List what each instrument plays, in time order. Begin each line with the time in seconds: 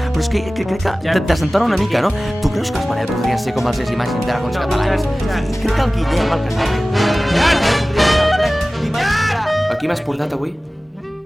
Already playing: upright bass C#2, trombone B3
0.14 trombone A#3, ride
0.30 upright bass D#2, trombone A3, mid tom
0.63 trombone F#3, mid tom
0.79 upright bass F#2, floor tom, hi-hat pedal
1.12 grand piano E2 F#3 G#3 B3 D#4, mid tom
1.28 upright bass E2, kick, crash
1.77 upright bass G#2, hi-hat pedal, ride
2.10 trombone G#3, kick, crash
2.26 upright bass F#2
2.60 trombone B3
2.75 upright bass E2, trombone C#4, hi-hat pedal, ride
3.07 grand piano F#3 A#3 B3 D4 G#4, trombone B3, muted upright bass stroke, ride
3.24 upright bass D2, trombone G#3, ride
3.56 snare
3.73 upright bass B1, hi-hat pedal, ride
4.05 grand piano F3 B3 C#4 D#4 G#4, trombone B3, ride
4.22 upright bass C#2, ride
4.56 trombone C#4
4.70 upright bass G#1, trombone D#4, hi-hat pedal, ride
5.03 trombone C#4, ride
5.19 upright bass F#1, grand piano F#3 A3 C#4 E4 G#4, trombone A3, ride
5.52 snare
5.68 upright bass G#1, hi-hat pedal, ride
6.03 trombone C#4
6.16 upright bass A1, ride
6.49 trombone E4, snare
6.65 upright bass B1, trombone F#4, hi-hat pedal, ride
6.98 grand piano G#3 A#3 C#4 E4 G#4, trombone E4, snare
7.14 upright bass A#1, trombone C#4, ride
7.47 kick
7.63 upright bass C#2, hi-hat pedal, ride
7.96 grand piano F3 A#3 C#4 D#4 G4, kick
8.12 upright bass D#2, ride
8.44 snare
8.61 upright bass A#2, hi-hat pedal, ride
8.94 snare, ride
9.10 upright bass G#2, ride